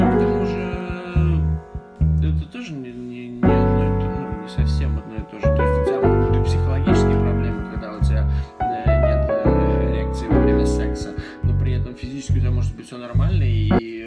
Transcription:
0.00 G#1 F#3 A#3 B3
0.05 F#4
0.12 G#4
0.73 muted fingered electric bass stroke
0.89 muted fingered electric bass stroke
1.16 D#2
1.75 muted fingered electric bass stroke
2.01 D#2
3.43 G1 F#3 B3 C#4
3.48 A4
4.15 muted fingered electric bass stroke
4.32 muted fingered electric bass stroke
4.58 D2
5.18 muted fingered electric bass stroke
5.43 D2 C#5
5.59 B4
5.86 G4
6.02 G1 G3 B3 F4 A4
6.29 G1
6.46 F1
6.87 F#1 F#3 A#3
6.91 E4 G#4
7.59 muted fingered electric bass stroke
7.76 muted fingered electric bass stroke
8.01 C#2
8.60 F#5, muted fingered electric bass stroke
8.86 C#2 E5
9.03 D#5
9.29 C#5
9.45 C2 E3 C4 D4 A4
10.28 B1 D#3 B3 C#4
10.35 G4
10.41 G#4
11.01 muted fingered electric bass stroke
11.18 muted fingered electric bass stroke
11.44 F#1
12.03 muted fingered electric bass stroke
12.29 F#1
13.15 G#1
13.32 G1
13.71 G#1 F#3 A#3 B3

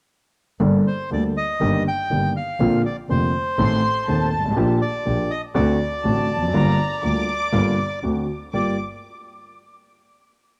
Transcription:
0.60 G1 G2 G3 A#3 D4 A4
0.87 C5
1.11 D2 D3 G3 A#3 D4 A4 D5
1.37 D#5
1.61 G1 G2 D#3 A#3 D4 G4
1.88 G5
2.11 G1 G2 D#3 A#3 D4 G4
2.37 F5
2.60 A#1 A#2 D3 A#3 C4 F4
2.86 D5
3.09 F1 F2 D3 A#3 C4 F4 C5
3.58 A1 A2 D#3 A3 C4 A4 C6
4.08 D#1 D#2 D#3 A3 C4 A4 A5
4.32 G#1
4.39 G1
4.45 G#1
4.51 A1
4.56 A#1 A#2 F3 A#3 D4 G4
4.82 D5
5.05 A#1 A#2 F3 A#3 D4 G4
5.31 D#5
5.54 D2 D3 A3 C4 F#4 D5
6.04 A1 A2 D3 A3 C4 F#4 A5
6.30 F1
6.36 E2
6.42 F2
6.48 F#2
6.53 G1 G2 D3 G3 A#3 F4 A#5
7.02 D2 D3 G3 A#3 F4 D6
7.52 G1 G2 D3 G3 A#3 F4
8.03 D2 D3 A3 C4 F#4
8.53 G1 G2 A#3 F4 G4 D5 D6

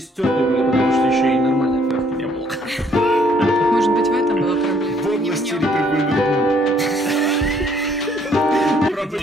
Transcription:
0.23 C4 E4 G4 B4, shaker
0.43 shaker
0.59 shaker
0.72 C4 E4, shaker
0.77 G4 B4
0.93 shaker
1.10 shaker
1.26 shaker
1.44 shaker
1.61 shaker
1.78 shaker
1.94 shaker
2.12 shaker
2.28 shaker
2.45 shaker
2.61 shaker
2.79 shaker
2.93 D4 F4 A4 A#4, shaker
3.13 shaker
3.29 shaker
3.42 D4 F4
3.46 A4 A#4, shaker
3.63 shaker
3.80 shaker
3.96 shaker
4.13 shaker
4.30 shaker
4.47 shaker
4.64 shaker
4.81 shaker
4.98 shaker
5.15 shaker
5.32 shaker
5.49 shaker
5.62 D4 F#4 G4 B4, shaker
5.82 shaker
5.99 shaker
6.11 D4 F#4
6.16 G4 B4, shaker
6.33 shaker
6.50 shaker
6.66 shaker
6.83 shaker
6.99 shaker
7.16 shaker
7.33 shaker
7.50 shaker
7.67 shaker
7.84 shaker
8.01 shaker
8.18 shaker
8.32 D4 D#4 G4 A#4, shaker
8.51 shaker
8.68 shaker
8.81 D4 D#4, shaker
8.86 G4

